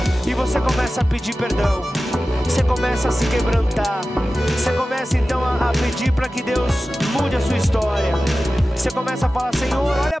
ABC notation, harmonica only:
X:1
M:4/4
L:1/16
Q:"Swing 16ths" 1/4=95
K:Bm
V:1 name="Harmonica"
z8 z2 d d z4 | z B B z8 B4 z | z8 z2 c c z4 | z2 e e z8 z2 f2 |]